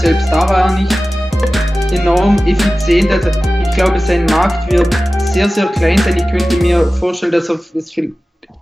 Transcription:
0.06 1.29 C2 loud
0.06 0.26 G4 medium
0.06 0.25 G5 loud
0.06 closed hi-hat medium
0.27 0.46 F5 medium
0.27 0.47 F6 medium
0.27 closed hi-hat medium
0.34 closed hi-hat medium
0.41 closed hi-hat medium
0.48 0.88 G4 medium
0.48 0.88 G5 medium
0.48 closed hi-hat medium
0.69 open hi-hat medium
0.90 1.10 D#5 medium
0.90 1.10 D#6 medium
0.90 snare loud
0.90 clap medium
0.90 closed hi-hat medium
0.97 closed hi-hat medium
1.04 closed hi-hat medium
1.12 1.31 D#5 medium
1.12 1.31 D#6 medium
1.12 closed hi-hat medium
1.33 1.53 C2 loud
1.33 1.52 C5 medium
1.33 1.53 C6 medium
1.33 closed hi-hat medium
1.40 cross-stick loud
1.40 closed hi-hat medium
1.47 closed hi-hat medium
1.54 2.35 G#1 loud
1.54 1.73 D#5 medium
1.54 1.74 D#6 medium
1.54 snare medium
1.54 clap medium
1.54 closed hi-hat soft
1.54 open hi-hat medium
1.61 closed hi-hat soft
1.68 closed hi-hat medium
1.75 1.95 G4 medium
1.75 1.94 G5 loud
1.75 closed hi-hat medium
1.82 closed hi-hat medium
1.89 closed hi-hat medium
1.96 2.15 F5 medium
1.96 2.16 F6 medium
1.96 closed hi-hat medium
2.17 2.57 G4 medium
2.17 2.57 G5 medium
2.17 closed hi-hat medium
2.38 3.19 G#1 loud
2.38 closed hi-hat medium
2.59 2.79 D#5 medium
2.59 2.79 D#6 medium
2.59 snare loud
2.59 clap medium
2.59 closed hi-hat medium
2.80 3.00 D#5 medium
2.80 3.00 D#6 medium
2.80 closed hi-hat medium
2.91 closed hi-hat soft
3.02 3.21 C5 medium
3.02 3.22 C6 medium
3.02 closed hi-hat medium
3.12 cross-stick medium
3.23 3.43 G#1 loud
3.23 3.42 D#5 medium
3.23 3.43 D#6 medium
3.23 closed hi-hat soft
3.33 closed hi-hat medium
3.44 4.67 A#1 loud
3.44 3.64 G4 medium
3.44 3.63 G5 loud
3.44 closed hi-hat medium
3.65 3.85 F5 medium
3.65 3.85 F6 medium
3.65 closed hi-hat medium
3.72 closed hi-hat medium
3.79 closed hi-hat medium
3.86 4.26 G4 medium
3.86 4.26 G5 medium
3.86 closed hi-hat medium
4.07 open hi-hat medium
4.28 4.48 F5 medium
4.28 4.48 F6 medium
4.28 snare loud
4.28 clap medium
4.28 closed hi-hat medium
4.35 closed hi-hat medium
4.42 closed hi-hat medium
4.50 4.69 F5 medium
4.50 4.69 F6 medium
4.50 closed hi-hat medium
4.71 4.91 A#1 loud
4.71 4.90 D5 medium
4.71 4.91 D6 medium
4.71 closed hi-hat medium
4.78 cross-stick medium
4.78 closed hi-hat medium
4.85 closed hi-hat medium
4.92 5.42 C#2 loud
4.92 5.11 F5 medium
4.92 5.12 F6 medium
4.92 snare medium
4.92 clap medium
4.92 closed hi-hat soft
4.92 open hi-hat medium
4.99 closed hi-hat soft
5.06 closed hi-hat medium
5.13 5.33 G4 medium
5.13 5.32 G5 loud
5.13 closed hi-hat medium
5.20 closed hi-hat medium
5.27 closed hi-hat medium
5.34 5.54 F5 medium
5.34 5.54 F6 medium
5.34 closed hi-hat medium
5.45 closed hi-hat soft
5.55 5.95 G#4 medium
5.55 5.95 G#5 medium
5.55 closed hi-hat medium
5.76 6.57 C#2 loud
5.76 open hi-hat medium
5.97 6.17 F5 medium
5.97 6.17 F6 medium
5.97 snare loud
5.97 clap medium
5.97 closed hi-hat soft
6.04 closed hi-hat medium
6.11 closed hi-hat medium
6.19 6.38 F5 medium
6.19 6.39 F6 medium
6.19 closed hi-hat medium
6.40 6.59 C#5 medium
6.40 6.60 C#6 medium
6.40 snare medium
6.40 closed hi-hat medium
6.50 snare medium
6.61 7.00 C2 loud
6.61 6.80 D#6 medium
6.61 crash medium

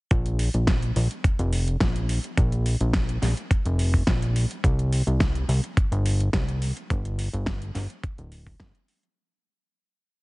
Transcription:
0.11 0.49 A#1 loud
0.11 kick loud
0.11 closed hi-hat medium
0.26 closed hi-hat soft
0.39 open hi-hat loud
0.54 0.92 A#1 medium
0.54 closed hi-hat soft
0.67 kick loud
0.67 snare loud
0.67 closed hi-hat medium
0.82 closed hi-hat soft
0.96 1.08 A#1 medium
0.96 open hi-hat loud
1.11 closed hi-hat soft
1.24 1.36 F1 soft
1.24 kick loud
1.24 closed hi-hat medium
1.39 1.77 F1 medium
1.39 closed hi-hat soft
1.53 open hi-hat loud
1.68 closed hi-hat soft
1.80 2.19 A#1 medium
1.80 kick loud
1.80 snare loud
1.80 closed hi-hat medium
1.96 closed hi-hat soft
2.09 open hi-hat loud
2.24 closed hi-hat soft
2.37 2.76 A#1 loud
2.37 kick loud
2.37 closed hi-hat medium
2.52 closed hi-hat soft
2.66 open hi-hat loud
2.81 3.18 A#1 medium
2.81 closed hi-hat soft
2.93 kick loud
2.93 snare loud
2.93 closed hi-hat medium
3.09 closed hi-hat soft
3.22 3.34 A#1 medium
3.22 snare soft
3.22 open hi-hat loud
3.37 closed hi-hat soft
3.51 kick loud
3.51 closed hi-hat medium
3.65 4.03 F1 loud
3.65 closed hi-hat soft
3.79 open hi-hat loud
3.94 kick medium
3.94 open hi-hat medium
4.07 4.46 A#1 medium
4.07 kick loud
4.07 snare loud
4.07 closed hi-hat medium
4.22 closed hi-hat soft
4.36 open hi-hat loud
4.51 closed hi-hat soft
4.64 5.02 C2 medium
4.64 kick loud
4.64 closed hi-hat medium
4.79 closed hi-hat soft
4.93 open hi-hat loud
5.07 5.44 C2 medium
5.07 closed hi-hat soft
5.20 kick loud
5.20 snare loud
5.20 closed hi-hat medium
5.35 closed hi-hat soft
5.49 5.61 C2 medium
5.49 open hi-hat loud
5.64 closed hi-hat soft
5.77 5.89 G1 soft
5.77 kick loud
5.77 closed hi-hat medium
5.92 6.29 G1 loud
5.92 closed hi-hat soft
6.06 open hi-hat loud
6.20 closed hi-hat soft
6.33 6.72 C2 medium
6.33 kick loud
6.33 snare loud
6.33 closed hi-hat medium
6.49 closed hi-hat soft
6.62 open hi-hat loud
6.77 closed hi-hat soft
6.90 7.29 G1 loud
6.90 kick loud
6.90 closed hi-hat medium
7.05 closed hi-hat soft
7.19 open hi-hat loud
7.33 7.71 G1 medium
7.33 closed hi-hat soft
7.46 kick loud
7.46 snare loud
7.46 closed hi-hat medium
7.62 closed hi-hat soft
7.75 7.87 G1 medium
7.75 snare soft
7.75 open hi-hat loud
7.90 closed hi-hat soft
8.03 kick loud
8.03 closed hi-hat medium
8.18 8.56 D1 medium
8.18 closed hi-hat soft
8.32 open hi-hat loud
8.47 kick medium
8.47 open hi-hat medium
8.60 8.72 G1 medium
8.60 kick loud
8.60 snare loud
8.60 closed hi-hat medium
8.75 closed hi-hat soft
8.88 open hi-hat loud
9.03 closed hi-hat soft

